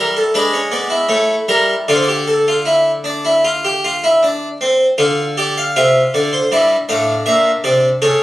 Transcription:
Already playing: E4 A#4
0.00 G3
0.17 A4
0.34 G#3 D4 B4
0.53 C#4
0.72 B3 D5
0.90 E4
1.09 A3 C#5
1.48 G3 A#4
1.88 D3 F4 D5
1.94 C5
2.02 D5
2.08 G4
2.28 A4
2.48 F4
2.66 E4
3.04 D4
3.25 E4
3.45 F4
3.65 G4
3.84 F4
4.04 E4
4.23 D4
4.61 C4
4.98 D3 F4
5.37 G4 D5
5.58 F5
5.76 C3 F4 E5
6.14 D3 D5
6.33 C5
6.52 G2 E4 D5
6.89 A2 D4 F5
7.26 A#2 E5
7.64 C3 D5
8.02 C#3 A4 C#5

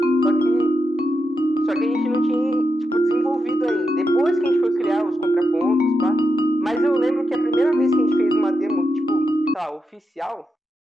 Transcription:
0.03 C4
0.23 D#4
0.41 F4
0.60 D#4
0.99 C#4
1.38 D#4
1.57 D#4
1.76 C#4
1.95 A#3
2.15 D#4
2.34 D#4
2.53 D#4
2.92 F4
3.11 D#4
3.49 D#4
3.68 F#4
3.88 C#4
4.07 F4
4.26 F#4
4.46 F4
4.84 D#4
5.23 F4
5.42 D#4
5.61 C4
5.80 A#3
6.00 D#4
6.19 D#4
6.38 D#4
6.77 F4
6.96 D#4
7.35 D#4
7.54 F4
7.73 C4
7.93 D#4
8.12 F4
8.31 D#4
8.70 C#4
9.09 D#4
9.28 D#4
9.48 C#4

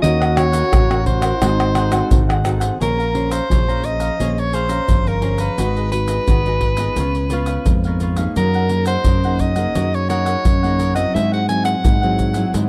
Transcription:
0.02 D#2 D#3 C#4 D#4 F#4 A#4 C#5 D#5 F#5, pandeiro, shaker, surdo
0.20 A#4 C#5 F#5, pandeiro, tamborim, shaker
0.36 C#4 F#4 A#4 C#5, muted cavaquinho stroke, pandeiro, tamborim, shaker
0.52 A#4 C#5 F#5, pandeiro, shaker
0.71 A1 D#4 A#4 C#5 F#5, pandeiro, tamborim, shaker, surdo
0.90 C#4 F#4 A#4 C#5 F#5, pandeiro, tamborim, shaker
1.06 C5, pandeiro, surdo
1.21 A#4 C#5 F#5, pandeiro, tamborim, shaker
1.41 G#1 G#3 C4 D#4 F#4 G#4 A4 C5 F#5, pandeiro, tamborim, shaker, surdo
1.60 muted cavaquinho stroke, pandeiro, tamborim, shaker
1.75 D#4 G#4 C5 F#5, pandeiro, tamborim, shaker
1.91 C4 F#4 G#4 A4 C5 F#5, pandeiro, tamborim, shaker
2.11 G#1 D#3, pandeiro, shaker, surdo
2.29 G#4 C5 F#5, pandeiro, tamborim, shaker
2.44 C4 D#4 F#4 G#4 A4 C5 F#5, pandeiro, tamborim, shaker
2.60 G#4 C5 F#5, pandeiro, shaker
2.80 A#1 A#3 C#4 G#4 A#4 C5 C#5 F5 A#5, pandeiro, shaker, surdo
2.98 C#5 F5 A#5, pandeiro, shaker
3.14 C#4 G#4 C5, muted cavaquinho stroke, pandeiro
3.30 C5 C#5 F5 A#5, pandeiro, shaker
3.50 A#1 F3 C#4 G#4 C5 C#5 F5 A#5, pandeiro, shaker, surdo
3.68 C#4 G#4 C5 C#5 F5 A#5, pandeiro, shaker
3.84 D#5, pandeiro, shaker
4.00 C#5 F5 A#5, pandeiro, shaker
4.19 A#1 A#3 C#4 G#4 C5 C#5 F5 A#5, pandeiro, shaker, surdo
4.33 D#5
4.38 C#5, muted cavaquinho stroke, pandeiro, shaker
4.53 G#4 C5 C#5 F5 A#5, pandeiro, shaker
4.69 C#4 G#4 C5 F5 A#5, pandeiro, shaker
4.88 G1 F3, pandeiro, shaker, surdo
5.07 A#4 C#5 F5 A#5, pandeiro, shaker
5.22 C#4 G#4 C5 C#5 F5 A#5, pandeiro
5.38 B4 C#5 F5 A#5, pandeiro, shaker
5.58 G#1 G#3 D#4 F#4 G#4 B4 D#5, pandeiro, shaker, surdo
5.76 G#4 B4 D#5, pandeiro, shaker
5.92 D#4 F#4 B4, muted cavaquinho stroke, pandeiro, shaker
6.08 G#4 B4 D#5, pandeiro, shaker
6.28 G#1 D#3 F#4 G#4 B4 D#5, pandeiro, shaker, surdo
6.46 D#4 F#4 G#4 B4 D#5, pandeiro, shaker
6.61 pandeiro, surdo
6.77 B3 F4 G#4 B4 D#5, pandeiro, shaker
6.96 C#2 C#3 F4 B4 C#5 F5, pandeiro, shaker, surdo
7.15 muted cavaquinho stroke, pandeiro, shaker
7.30 B3 F4 B4 C#5 F5, pandeiro, shaker
7.46 B4 C#5 F5, pandeiro, shaker
7.66 F2 G#2, pandeiro, shaker, surdo
7.84 B3 F4 A#4 B4 C#5 F5, pandeiro, shaker
8.00 F4 B4 C#5 F5, pandeiro, shaker
8.16 A#3 D#4 G#4 B4 C#5 F5, pandeiro, shaker
8.36 F#2 F#3 F#4 A#4 D#5 F#5, pandeiro, shaker, surdo
8.54 A#4 D#5 F#5, pandeiro, shaker
8.69 A#3 D#4 G#4, muted cavaquinho stroke, pandeiro
8.86 A#4 C5 D#5 F#5, pandeiro, shaker
9.04 F#2 C#3 F#4 A#4 D#5 F#5, pandeiro, shaker, surdo
9.24 A#3 D#4 G#4 A#4 D#5 F#5, pandeiro, shaker
9.39 D#5, pandeiro, shaker, surdo
9.56 A#3 D#4 G#4 A#4 D#5 F#5, pandeiro, shaker
9.75 F#2 F#3 F#4 A#4 D#5 F#5, pandeiro, shaker, surdo
9.94 C#5, muted cavaquinho stroke, pandeiro, shaker
10.09 A#3 D#4 F#4 G#4 A#4 C#5 D#5 F#5, pandeiro, shaker
10.25 A#4 D#5 F#5, pandeiro, shaker
10.45 F#2 C#3, pandeiro, shaker, surdo
10.63 A#3 D#4 G#4 A#4 D#5 F#5, pandeiro, shaker
10.79 F#4 A#4 D#5 F#5, pandeiro, shaker
10.95 F#3 C4 E4 A#4 D#5 F#5, pandeiro, shaker
11.14 G#2 E4 G#4 C5 E5 F#5, pandeiro, shaker, surdo
11.32 G#4 C5 F#5, pandeiro, shaker
11.48 F#3 C4 E4 G#5, muted cavaquinho stroke, pandeiro, shaker
11.64 G#4 C5 F#5, pandeiro, shaker
11.84 G#2 E4 G#4 C5 F#5, pandeiro, shaker, surdo
12.02 F#3 C4 E4 G#4 C5 F#5, pandeiro, shaker
12.19 pandeiro, shaker, surdo
12.33 F#3 C4 E4 G#4 C5 F#5, pandeiro, shaker
12.53 G#2 E4 G#4 C5 F#5, pandeiro, shaker, surdo

